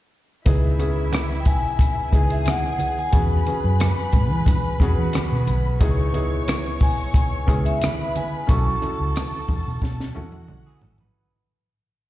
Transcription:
0.45 fingered electric bass C#2, grand piano B3 D#4 E4 G#4, string section E4 E5, kick, closed hi-hat, muted conga
0.79 grand piano B3 C#4 E4 G#4, closed hi-hat, muted conga
1.13 cross-stick, closed hi-hat, high conga
1.40 vibraphone G5
1.45 fingered electric bass B1, vibraphone G#5, kick, closed hi-hat
1.79 kick, closed hi-hat
2.12 fingered electric bass C#2, grand piano B3 D#4 E4 G#4, string section G#4 G#5, kick, cross-stick, closed hi-hat, muted conga
2.30 vibraphone E5, closed hi-hat
2.46 vibraphone F#5, cross-stick, closed hi-hat, high conga
2.79 closed hi-hat, high conga
2.99 vibraphone G#5
3.12 fingered electric bass E2, grand piano B3 C#4 F#4 G#4, string section B4 B5, kick, closed hi-hat, muted conga
3.46 grand piano B3 C#4 F#4 G#4, closed hi-hat, muted conga
3.64 fingered electric bass F#2
3.80 cross-stick, closed hi-hat, high conga
4.12 fingered electric bass G#2, kick, closed hi-hat, low conga
4.31 fingered electric bass E3
4.46 kick, closed hi-hat, low conga
4.80 fingered electric bass E2, grand piano B3 C#4 F#4 G#4, kick, cross-stick, closed hi-hat, muted conga, low conga
4.98 fingered electric bass E3
5.13 cross-stick, closed hi-hat, high conga
5.32 fingered electric bass B2
5.47 fingered electric bass B1, closed hi-hat, high conga
5.80 fingered electric bass C#2, grand piano B3 D#4 E4 G#4, string section C#5 C#6, kick, closed hi-hat, muted conga
6.13 grand piano B3 D#4 E4 G#4, closed hi-hat, muted conga
6.48 cross-stick, closed hi-hat, high conga
6.80 fingered electric bass B1, vibraphone G#5, kick, open hi-hat
7.14 kick, closed hi-hat
7.46 fingered electric bass C#2, grand piano B3 C#4 E4 G#4, kick, closed hi-hat
7.65 vibraphone E5, closed hi-hat
7.82 string section B4 B5, cross-stick, closed hi-hat, high conga
8.15 vibraphone G#5, closed hi-hat, high conga
8.47 fingered electric bass B1, grand piano C#4 E4 F#4 A4, string section A5, vibraphone C#6, kick, closed hi-hat
8.51 string section A4, muted conga
8.81 grand piano C#4 E4 F#4 A4, closed hi-hat, muted conga
9.00 fingered electric bass C#2
9.16 cross-stick, closed hi-hat, high conga
9.48 fingered electric bass E2, kick, open hi-hat, low conga
9.67 fingered electric bass B2
9.82 fingered electric bass B2, kick, snare, low conga
10.00 snare
10.14 fingered electric bass E2, grand piano C#4 E4 F#4 A4, string section F#4 F#5, low conga
10.32 high tom
10.48 fingered electric bass B1, mid tom, high conga
10.66 clean electric guitar B3 G#4
10.81 fingered electric bass A1, clean electric guitar C#4 A4, floor tom, high conga
10.98 clean electric guitar D#4 B4, floor tom

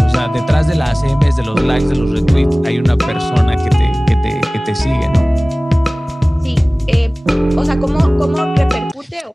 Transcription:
Already playing: tine electric piano C#3 B3 E4 D#5, clean electric guitar F#4
0.00 closed hi-hat, shaker
0.13 clean electric guitar E4, cross-stick, closed hi-hat, shaker
0.37 muted fingered electric bass stroke, closed hi-hat, shaker
0.50 fingered electric bass D#2, kick, closed hi-hat, shaker
0.72 closed hi-hat, shaker
0.85 fingered electric bass G#1, closed hi-hat, shaker
1.08 closed hi-hat, shaker
1.22 kick, closed hi-hat, shaker
1.44 closed hi-hat, shaker
1.54 fingered electric bass F1, tine electric piano F3 D4 G4, cross-stick, closed hi-hat, shaker
1.61 tine electric piano A4
1.79 closed hi-hat, shaker
1.95 closed hi-hat
2.16 fingered electric bass D#1, closed hi-hat, shaker
2.23 tine electric piano E3
2.27 fingered electric bass E2, tine electric piano C#4 F#4, kick, closed hi-hat, shaker
2.35 tine electric piano G#4
2.51 closed hi-hat, shaker
2.64 closed hi-hat, shaker
2.85 kick, closed hi-hat, shaker
3.00 clean electric guitar F#4, cross-stick, closed hi-hat, shaker
3.22 muted fingered electric bass stroke, closed hi-hat, shaker
3.36 fingered electric bass E2, kick, closed hi-hat, shaker
3.57 closed hi-hat, shaker
3.71 fingered electric bass B1, clean electric guitar G#4, kick, closed hi-hat, shaker
3.94 closed hi-hat, shaker
4.07 kick, closed hi-hat, shaker
4.30 closed hi-hat, shaker
4.42 cross-stick, closed hi-hat, shaker
4.46 clean electric guitar G#4
4.65 closed hi-hat, shaker
4.79 fingered electric bass C2, clean electric guitar E4, closed hi-hat
5.02 closed hi-hat, shaker
5.09 tine electric piano C#3
5.13 fingered electric bass C#2, tine electric piano B3 D#5, kick, closed hi-hat, shaker
5.21 tine electric piano E4
5.36 closed hi-hat, shaker
5.49 closed hi-hat, shaker
5.72 kick, closed hi-hat, shaker
5.85 cross-stick, closed hi-hat, shaker
6.08 muted fingered electric bass stroke, closed hi-hat, shaker
6.22 fingered electric bass D#2, kick, closed hi-hat, shaker
6.43 closed hi-hat, shaker
6.56 fingered electric bass G#1, kick, closed hi-hat, shaker
6.80 closed hi-hat, shaker
6.93 kick, closed hi-hat, shaker
7.15 closed hi-hat, shaker
7.26 fingered electric bass F1, tine electric piano F3 D4, cross-stick, closed hi-hat, shaker
7.30 tine electric piano G4 A4
7.50 closed hi-hat, shaker
7.64 closed hi-hat, shaker
7.86 fingered electric bass D#1, closed hi-hat, shaker
7.95 tine electric piano E3 C#4
7.99 fingered electric bass E2, tine electric piano F#4, kick, closed hi-hat, shaker
8.06 tine electric piano G#4
8.21 closed hi-hat, shaker
8.34 clean electric guitar F#4, closed hi-hat, shaker
8.57 kick, closed hi-hat, shaker
8.69 clean electric guitar G#4, cross-stick, closed hi-hat, shaker

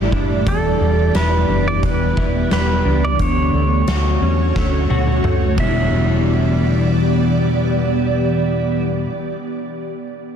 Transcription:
Already playing: clean electric guitar A2 E3 G3 D4 E4, ambient pad A3 E4 G4 D5
0.12 fingered electric bass F#1, clean electric guitar D4, kick
0.47 fingered electric bass E1, clean electric guitar E2, ambient pad E3 B3, pedal steel guitar A4, kick, closed hi-hat
0.81 fingered electric bass E1, clean electric guitar G3
1.15 fingered electric bass E1, clean electric guitar E4, pedal steel guitar B4, snare, closed hi-hat
1.49 fingered electric bass F#1, clean electric guitar D4
1.68 pedal steel guitar D5
1.83 fingered electric bass E1, clean electric guitar E3, pedal steel guitar B4, kick, closed hi-hat
2.17 fingered electric bass E1, clean electric guitar E4, kick
2.51 fingered electric bass E1, clean electric guitar G3, pedal steel guitar B4, snare, closed hi-hat
2.85 fingered electric bass C#2, clean electric guitar D4
3.04 pedal steel guitar D5
3.19 fingered electric bass D2, ambient pad D3 A3 F#4 C#5, clean electric guitar D3, pedal steel guitar C#5, kick, closed hi-hat
3.54 fingered electric bass D2, clean electric guitar A3
3.87 fingered electric bass D2, clean electric guitar F#4, snare, closed hi-hat
4.21 fingered electric bass E2, clean electric guitar C#4
4.56 clean electric guitar A3, kick, snare
4.90 fingered electric bass D2, clean electric guitar F#4, high tom
5.07 high tom
5.24 fingered electric bass D2, clean electric guitar A3, mid tom
5.55 clean electric guitar E2 B2, ambient pad E3 B3 G4 D5, kick, ride
5.60 clean electric guitar E3 G3, pedal steel guitar E5
5.64 clean electric guitar D4 E4

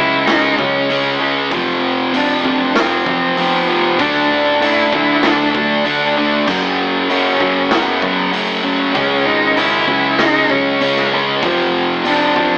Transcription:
Already playing: fingered electric bass C#2, distorted electric guitar C#3 G#3 C#4, cello E4
0.26 distorted electric guitar C#3 G#3 C#4, cello D#4, snare, open hi-hat
0.59 fingered electric bass C#2, cello C#4, kick
0.90 distorted electric guitar C#3 G#3 C#4, open hi-hat
1.20 distorted electric guitar C#3 G#3 C#4
1.51 fingered electric bass F2, distorted electric guitar F2 C3 F3, kick, open hi-hat
2.13 distorted electric guitar F2 C3 F3, cello D4, open hi-hat
2.44 distorted electric guitar F2 C3 F3, fingered electric bass F2, cello D4, kick
2.75 distorted electric guitar F2 C3 F3, cello C4, snare, open hi-hat
3.06 fingered electric bass F3, kick
3.37 distorted electric guitar F2 C3 F3, cello B3, open hi-hat
3.68 distorted electric guitar F2 C3 F3
3.99 fingered electric bass D2, distorted electric guitar D3 A3 D4, cello D4, kick, open hi-hat
4.31 fingered electric bass A1
4.61 distorted electric guitar D3 A3 D4, cello E4, open hi-hat
4.93 fingered electric bass D2, distorted electric guitar D3 A3 D4, cello E4, kick
5.23 distorted electric guitar D3 A3 D4, cello D4, snare, open hi-hat
5.55 fingered electric bass D2, cello D4, kick
5.85 distorted electric guitar D3 A3 D4, open hi-hat
6.17 distorted electric guitar D3 A3 D4
6.47 distorted electric guitar F#2 C#3 F#3, fingered electric bass F#2, kick, crash
7.10 distorted electric guitar F#2 C#3 F#3, cello C#4, open hi-hat
7.40 fingered electric bass F#2, distorted electric guitar F#2 C#3 F#3, kick
7.71 distorted electric guitar F#2 C#3 F#3, cello B3, snare, open hi-hat
8.02 fingered electric bass F#3, kick
8.33 distorted electric guitar F#2 C#3 F#3, cello A3, open hi-hat
8.64 distorted electric guitar F#2 C#3 F#3
8.94 fingered electric bass C#2, distorted electric guitar C#3 G#3 C#4, cello C#4, kick, open hi-hat
9.26 fingered electric bass G#1, cello D#4
9.57 distorted electric guitar C#3 G#3 C#4, cello E4, open hi-hat
9.87 fingered electric bass C#2, distorted electric guitar C#3 G#3 C#4, kick
10.19 distorted electric guitar C#3 G#3 C#4, cello D#4, snare, open hi-hat
10.50 fingered electric bass C#2, cello C#4, kick
10.81 distorted electric guitar C#3 G#3 C#4, open hi-hat
10.97 snare
11.13 distorted electric guitar C#3 G#3 C#4
11.43 fingered electric bass F2, distorted electric guitar F2 C3 F3, kick, open hi-hat
12.05 distorted electric guitar F2 C3 F3, cello D4, open hi-hat
12.36 fingered electric bass F2, distorted electric guitar F2 C3 F3, kick

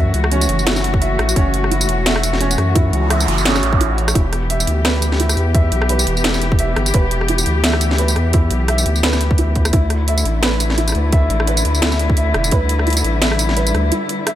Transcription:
Already playing: sub bass F#2, cello section E3 A3 F#4, felt piano C#4 E4 E5
0.14 sub bass C#2, closed hi-hat
0.24 cross-stick
0.32 felt piano C#4, closed hi-hat
0.41 tambourine
0.49 sub bass F#1, closed hi-hat
0.59 tambourine
0.67 felt piano E4, cross-stick, snare, closed hi-hat
0.76 snare, tambourine
0.84 closed hi-hat
0.94 kick
1.01 felt piano E5, closed hi-hat
1.19 sub bass A1, cross-stick, closed hi-hat
1.29 tambourine
1.36 sub bass F#1, felt piano C#4, kick, closed hi-hat
1.54 closed hi-hat
1.64 cross-stick
1.71 felt piano E4, closed hi-hat
1.81 tambourine
1.88 sub bass E1, closed hi-hat
2.06 felt piano E5, snare, closed hi-hat
2.16 cross-stick
2.23 closed hi-hat, tambourine
2.33 snare
2.41 felt piano C#4, closed hi-hat
2.51 tambourine
2.58 sub bass F#2, cross-stick, closed hi-hat
2.75 felt piano E4, kick, closed hi-hat, noise sweep
2.93 sub bass C#2, closed hi-hat
3.10 felt piano E5, cross-stick, closed hi-hat
3.20 tambourine
3.28 sub bass F#1, closed hi-hat
3.38 tambourine
3.45 felt piano C#4, snare, closed hi-hat
3.55 cross-stick, snare, tambourine
3.63 sub bass A1, closed hi-hat
3.73 kick
3.81 felt piano E4, closed hi-hat
3.98 closed hi-hat
4.08 cross-stick, tambourine
4.15 sub bass E1, cello section E3 B3 G4, felt piano E4, kick, closed hi-hat
4.33 cross-stick, closed hi-hat
4.50 felt piano E5, closed hi-hat
4.60 tambourine
4.67 sub bass D2, closed hi-hat
4.85 felt piano B4, cross-stick, snare, closed hi-hat
5.02 closed hi-hat, tambourine
5.12 snare
5.20 felt piano E4, closed hi-hat
5.29 cross-stick, tambourine
5.37 sub bass E2, closed hi-hat
5.55 felt piano E5, kick, closed hi-hat
5.72 sub bass B1, closed hi-hat
5.82 cross-stick
5.89 felt piano B4, closed hi-hat
5.99 tambourine
6.07 sub bass E1, closed hi-hat
6.17 tambourine
6.24 felt piano E4, cross-stick, snare, closed hi-hat
6.34 snare, tambourine
6.42 closed hi-hat
6.52 kick
6.59 felt piano E5, closed hi-hat
6.76 sub bass G1, cross-stick, closed hi-hat
6.86 tambourine
6.94 sub bass E1, felt piano B4, kick, closed hi-hat
7.11 closed hi-hat
7.21 cross-stick
7.28 felt piano E4, closed hi-hat
7.38 tambourine
7.46 sub bass D2, closed hi-hat
7.64 felt piano E5, snare, closed hi-hat
7.73 cross-stick
7.81 closed hi-hat, tambourine
7.91 snare
7.98 felt piano B4, closed hi-hat
8.08 tambourine
8.16 sub bass E2, cross-stick, closed hi-hat
8.33 felt piano E4, kick, closed hi-hat
8.51 sub bass B1, closed hi-hat
8.68 felt piano E5, cross-stick, closed hi-hat
8.78 tambourine
8.86 sub bass D2, closed hi-hat
8.96 tambourine
9.03 felt piano B4, snare, closed hi-hat
9.13 cross-stick, snare, tambourine
9.21 closed hi-hat
9.31 kick
9.38 felt piano E4, closed hi-hat
9.55 kick, closed hi-hat
9.65 cross-stick, tambourine
9.73 sub bass D2, cello section D3 A3 E4, felt piano E4, kick, closed hi-hat
9.90 cross-stick, closed hi-hat
10.08 felt piano E5, closed hi-hat
10.18 tambourine
10.25 sub bass A1, closed hi-hat
10.43 felt piano B4, cross-stick, snare, closed hi-hat
10.60 closed hi-hat, tambourine
10.70 snare
10.78 felt piano E4, closed hi-hat
10.88 cross-stick, tambourine
10.89 cross-stick
10.92 sub bass D2, cross-stick, closed hi-hat
11.12 felt piano E5, kick, closed hi-hat
11.30 sub bass A1, closed hi-hat
11.40 cross-stick
11.47 felt piano B4, closed hi-hat
11.57 tambourine
11.65 sub bass D2, closed hi-hat
11.75 tambourine
11.82 felt piano E4, cross-stick, snare, closed hi-hat
11.92 snare, tambourine
11.99 closed hi-hat
12.10 kick
12.17 felt piano E5, closed hi-hat
12.34 sub bass E1, cross-stick, closed hi-hat
12.44 tambourine
12.51 sub bass D2, cello section G3, felt piano B4, kick, closed hi-hat
12.69 closed hi-hat
12.79 cross-stick
12.87 felt piano E4, closed hi-hat
12.90 closed hi-hat
12.93 closed hi-hat
12.97 tambourine
13.04 sub bass A1, closed hi-hat
13.22 felt piano E5, snare, closed hi-hat
13.32 cross-stick
13.39 closed hi-hat, tambourine
13.49 snare
13.57 felt piano B4, closed hi-hat
13.67 tambourine
13.74 sub bass D2, cross-stick, closed hi-hat
13.92 felt piano E4, closed hi-hat
14.09 closed hi-hat
14.27 felt piano E5, cross-stick, closed hi-hat

